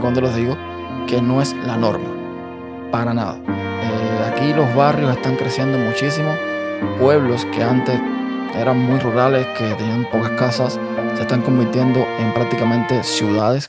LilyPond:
<<
  \new Staff \with { instrumentName = "Violin" } { \time 4/4 \key g \minor \tempo 4 = 72 f'2.~ f'8 r8 | bes'8 c''8 d''8 c''8 bes'8 d''4. | c''8 bes'8 a'8 g'8 bes'8 d''8 ees''8 bes'8 | d''8 c''8 d''8 c''8 bes'4 a'8 bes'8 | }
  \new Staff \with { instrumentName = "String section" } { \time 4/4 \key g \minor <bes f' ees''>1 | <bes f' d''>1 | <bes g' g''>1 | <f' d'' f''>1 | }
  \new Staff \with { instrumentName = "Cello" } { \time 4/4 \key g \minor bes2.~ bes8. r16 | bes2 g'4. ees'8~ | ees'8 d'8 c'4 bes4. r8 | a2 f'4. ees'8 | }
  \new Staff \with { instrumentName = "Upright piano" } { \time 4/4 \key g \minor c''2. r4 | r1 | r1 | r1 | }
  \new Staff \with { instrumentName = "Upright piano" } { \time 4/4 \key g \minor f,4 c4 <f ees' bes'>2 | g,4 <bes f' bes'>2. | g,4 <bes ees' g'>2. | bes,4 <bes, f' d''>2. | }
>>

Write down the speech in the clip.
cuando les digo que no es la norma, para nada. Eh, aquí los barrios están creciendo muchísimo, pueblos que antes eran muy rurales, que tenían pocas casas, se están convirtiendo en prácticamente ciudades